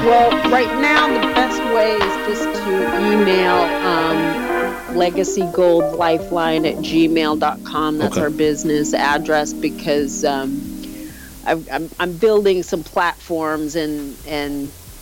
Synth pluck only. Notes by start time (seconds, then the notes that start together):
0.31 C4 D#4
0.44 A#3 C4 D#4
1.23 C4 D#4
1.36 A#3 C4 D#4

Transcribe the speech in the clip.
Well, right now the best way is just to email um, legacy gold lifeline at gmail.com. That's Okay. our business address because um, I, I'm, I'm building some platforms and and